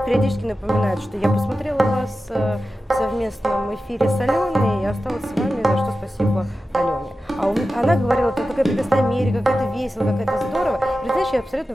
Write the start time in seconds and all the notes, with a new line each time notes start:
0.14 tabla tin, tabla ge
0.69 tabla na, tabla ge
0.97 tabla te
1.24 tabla na, tabla ge
1.52 tabla te
1.80 tabla na, tabla ge
2.35 tabla tin, tabla ge
2.90 tabla na
3.45 tabla na
4.01 tabla tin, tabla ge
4.29 tabla na
4.55 tabla na, tabla ge
4.83 tabla ge
5.10 tabla te
5.24 tabla te
5.37 tabla ke
5.51 tabla te
5.65 tabla na, tabla ge
6.20 tabla tin, tabla ge
6.75 tabla na
7.29 tabla te
7.43 tabla te
7.56 tabla ke
7.70 tabla te
7.83 tabla tin, tabla ge
8.11 tabla na
8.37 tabla te
8.51 tabla te
8.65 tabla ke
8.79 tabla te
8.92 tabla na, tabla ge
9.19 tabla ge
9.46 tabla na, tabla ge
10.00 tabla tin, tabla ge
10.28 tabla na
10.41 tabla ke
10.55 tabla na
10.82 tabla na
11.09 tabla na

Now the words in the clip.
периодически напоминают, что я посмотрела вас э, в совместном эфире с Аленой и осталась с вами, за что спасибо Алене. А она говорила, там, какая прекрасная Америка, какая-то весело, какая-то здорово. И, знаешь, я абсолютно